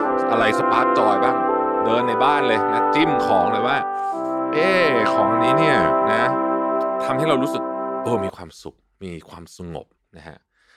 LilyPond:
<<
  \new Staff \with { instrumentName = "Cornet" } { \time 4/4 \key c \major \tempo 4 = 57 g'8 f'8 g'8 a'8 b'8 a'8 g'4 | e'1 | }
  \new Staff \with { instrumentName = "French horn" } { \time 4/4 \key c \major c'2 g'4 b8 r8 | g1 | }
  \new Staff \with { instrumentName = "Trumpet" } { \time 4/4 \key c \major c'2 b4 b8 r8 | c'1 | }
  \new Staff \with { instrumentName = "Trombone" } { \clef bass \time 4/4 \key c \major e2 d4 d8 r8 | c1 | }
  \new Staff \with { instrumentName = "Bass trombone" } { \clef bass \time 4/4 \key c \major g,2 g,4. r8 | c,1 | }
>>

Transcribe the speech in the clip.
อะไรสปาร์กจอยบ้างเดินในบ้านเลยนะ จิ้มของเลยว่าเออของอันนี้เนี่ยนะทำให้เรารู้สึกโอ้มีความสุข มีความสงบนะฮะ